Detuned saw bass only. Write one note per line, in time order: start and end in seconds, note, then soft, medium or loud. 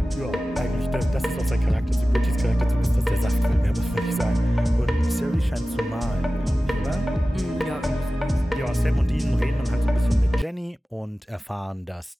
0.56 1.01 F1 medium
1.02 1.15 F1 medium
1.40 1.69 A#1 medium
1.70 2.28 A#1 medium
2.39 2.83 A#1 medium
2.84 3.74 A#1 medium
4.20 4.67 A#1 medium
4.66 4.87 F1 medium
4.88 5.02 D2 medium
6.02 6.46 F1 medium
6.47 7.37 F1 medium
7.83 8.28 F1 medium
8.30 8.43 F1 loud
8.67 8.96 A#1 medium
8.98 9.56 A#1 medium
9.66 10.10 A#1 medium
10.11 10.42 A#1 medium